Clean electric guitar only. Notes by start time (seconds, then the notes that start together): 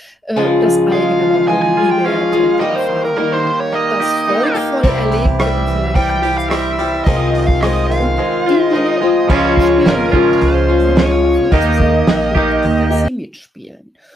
0.36 C#3
0.65 F3
0.93 G#3
1.21 F3
1.49 G#3
1.77 F4
2.04 C#4
2.32 G#3
2.60 D#3
2.89 D#3
3.17 A#3
3.45 D#3
3.73 A#3
4.00 G4
4.28 D#4
4.57 A#3
4.83 C3
5.11 E3
5.39 G3
5.67 E3
5.96 G3
6.23 G4
6.50 C4
6.79 G3
7.07 C3
7.33 D#3
7.61 G#3
7.90 D#3
8.18 G#3
8.46 F4
8.73 D#4
9.01 G#3
9.27 C#3 F3 G#3 C#4 F4
10.12 C#3 F3 G#3 C#4 F4
11.51 D#3 A#3 D#4 G4
12.35 D#3 A#3 D#4 G4